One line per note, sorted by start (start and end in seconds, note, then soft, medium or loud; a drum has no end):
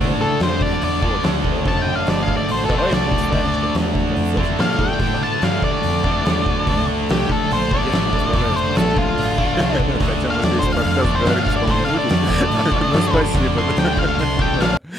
0.00 0.39 A2 medium
0.00 1.05 D3 medium
0.00 1.03 A3 medium
0.00 1.02 D4 medium
0.21 0.41 A4 medium
0.40 0.81 F2 medium
0.40 0.62 C5 medium
0.40 snare loud
0.40 open hi-hat medium
0.61 0.82 D5 medium
0.61 kick medium
0.82 1.23 E2 medium
0.82 1.24 D5 medium
0.82 open hi-hat medium
1.03 1.23 D3 medium
1.03 1.24 A3 medium
1.03 1.25 D4 medium
1.03 kick medium
1.23 1.64 D2 medium
1.23 1.64 D3 medium
1.23 1.66 A3 medium
1.23 1.66 D4 medium
1.23 snare loud
1.23 open hi-hat medium
1.45 kick medium
1.65 2.06 F1 medium
1.65 2.71 D3 medium
1.65 2.71 A3 medium
1.65 2.70 D4 medium
1.65 1.82 A5 loud
1.65 kick loud
1.65 open hi-hat soft
1.82 1.95 G5 medium
1.95 2.08 F5 medium
2.06 2.48 G1 medium
2.06 2.23 D5 medium
2.06 snare loud
2.06 open hi-hat medium
2.23 2.36 F5 medium
2.28 kick medium
2.37 2.50 D5 medium
2.49 2.69 A1 medium
2.49 2.64 C5 medium
2.49 open hi-hat medium
2.65 2.78 A4 medium
2.70 2.91 D3 medium
2.70 2.92 A3 medium
2.70 2.92 D4 medium
2.70 muted fingered electric bass stroke soft
2.70 kick medium
2.79 2.91 C5 medium
2.91 3.32 C2 medium
2.91 3.31 D3 medium
2.91 3.32 A3 medium
2.91 3.33 D4 medium
2.91 3.74 D5 loud
2.91 snare loud
2.91 open hi-hat medium
3.12 kick medium
3.31 3.73 D2 medium
3.31 4.39 D3 medium
3.31 4.38 A3 medium
3.31 4.37 D4 medium
3.31 kick loud
3.31 open hi-hat medium
3.75 4.16 E2 medium
3.75 snare loud
3.75 open hi-hat medium
3.95 kick medium
4.16 4.57 F2 medium
4.16 open hi-hat medium
4.37 4.57 D3 medium
4.37 4.58 A3 medium
4.37 4.60 D4 medium
4.37 kick medium
4.58 4.99 A#2 medium
4.58 4.99 D3 medium
4.58 5.00 A3 medium
4.58 5.01 D4 medium
4.58 4.80 F5 loud
4.58 snare loud
4.58 open hi-hat medium
4.79 5.21 G5 medium
4.79 kick medium
4.99 5.41 A2 medium
4.99 6.06 D3 medium
4.99 6.05 A3 medium
4.99 6.04 D4 medium
4.99 kick loud
4.99 open hi-hat medium
5.23 5.43 A5 medium
5.42 5.62 G2 medium
5.42 5.63 F5 medium
5.42 snare loud
5.42 open hi-hat medium
5.62 6.85 D5 loud
5.62 muted fingered electric bass stroke soft
5.62 kick medium
5.83 6.24 F2 medium
5.83 open hi-hat medium
6.04 6.24 D3 medium
6.04 6.25 A3 medium
6.04 6.27 D4 medium
6.04 kick medium
6.25 6.66 E2 medium
6.25 6.67 D3 medium
6.25 6.68 A3 medium
6.25 6.69 D4 medium
6.25 snare loud
6.25 open hi-hat medium
6.46 kick medium
6.67 7.08 D2 medium
6.67 7.73 D3 medium
6.67 7.72 A3 medium
6.67 7.72 D4 medium
6.67 kick medium
6.67 open hi-hat medium
7.09 7.29 C2 medium
7.09 7.31 G4 loud
7.09 snare loud
7.09 open hi-hat medium
7.29 7.51 A4 medium
7.29 muted fingered electric bass stroke soft
7.29 kick medium
7.51 7.92 A#1 medium
7.51 7.72 C5 loud
7.51 open hi-hat medium
7.71 7.92 D3 medium
7.71 7.93 A3 medium
7.71 7.94 D4 medium
7.71 8.54 D5 medium
7.71 kick medium
7.92 8.33 A1 medium
7.92 8.33 D3 medium
7.92 8.34 A3 medium
7.92 8.35 D4 medium
7.92 snare loud
7.92 open hi-hat medium
8.13 kick medium
8.33 8.75 F1 medium
8.33 9.40 D3 medium
8.33 9.39 A3 medium
8.33 9.38 D4 medium
8.33 kick loud
8.33 open hi-hat medium
8.56 8.76 C5 medium
8.75 9.17 A#1 medium
8.75 8.97 A4 loud
8.75 snare loud
8.75 open hi-hat medium
8.97 9.78 F4 loud
8.97 kick medium
9.18 9.58 A1 medium
9.18 open hi-hat medium
9.38 9.59 D3 medium
9.38 9.60 A3 medium
9.38 9.61 D4 medium
9.38 kick medium
9.59 10.00 C2 medium
9.59 10.00 D3 medium
9.59 10.01 A3 medium
9.59 10.03 D4 medium
9.59 snare loud
9.59 open hi-hat medium
9.80 kick medium
10.00 10.41 D2 medium
10.00 11.07 D3 medium
10.00 11.06 A3 loud
10.00 11.04 D4 loud
10.00 kick loud
10.00 open hi-hat medium
10.30 10.43 F5 medium
10.42 10.84 E2 medium
10.42 10.57 D5 loud
10.42 snare loud
10.42 open hi-hat medium
10.59 10.71 C5 medium
10.63 kick medium
10.72 10.85 F5 loud
10.84 11.26 F2 medium
10.84 11.01 F5 loud
10.84 open hi-hat medium
11.01 11.27 D4 medium
11.01 11.14 D5 medium
11.01 kick medium
11.06 11.25 D3 medium
11.06 11.26 A3 medium
11.16 11.28 C5 medium
11.26 11.67 G2 loud
11.26 11.67 D3 medium
11.26 11.68 A3 medium
11.26 11.69 D4 medium
11.26 11.41 F5 medium
11.26 snare loud
11.26 open hi-hat medium
11.43 11.55 F5 medium
11.43 kick medium
11.56 11.69 D5 medium
11.67 11.87 A2 medium
11.67 12.73 D3 medium
11.67 12.72 A3 medium
11.67 12.71 D4 medium
11.67 11.83 C5 medium
11.67 kick loud
11.67 open hi-hat medium
11.85 11.97 F5 medium
11.89 muted fingered electric bass stroke soft
11.98 13.19 D5 medium
12.09 12.50 F2 medium
12.09 snare loud
12.09 open hi-hat medium
12.30 kick medium
12.51 12.71 A2 medium
12.51 open hi-hat medium
12.71 12.92 D3 medium
12.71 12.93 A3 medium
12.71 12.95 D4 medium
12.71 muted fingered electric bass stroke soft
12.71 kick medium
12.93 13.34 G2 medium
12.93 13.34 D3 medium
12.93 13.35 A3 medium
12.93 13.37 D4 medium
12.93 snare loud
12.93 open hi-hat medium
13.14 kick medium
13.26 snare soft
13.34 13.75 F2 medium
13.34 14.41 D3 medium
13.34 14.41 A3 medium
13.34 14.39 D4 loud
13.34 kick loud
13.34 open hi-hat medium
13.58 13.77 C6 medium
13.77 14.17 D2 medium
13.77 13.98 G5 medium
13.77 snare loud
13.77 open hi-hat medium
13.97 14.18 F5 medium
13.97 kick medium
14.18 14.59 C2 medium
14.18 14.40 C6 medium
14.18 open hi-hat medium
14.39 14.59 D3 medium
14.39 14.61 A3 medium
14.39 14.62 D4 medium
14.39 14.61 G5 medium
14.39 kick medium
14.60 14.77 A#1 medium
14.60 14.77 D3 medium
14.60 14.77 A3 medium
14.60 14.77 D4 medium
14.60 14.77 F5 medium
14.60 snare loud
14.60 open hi-hat medium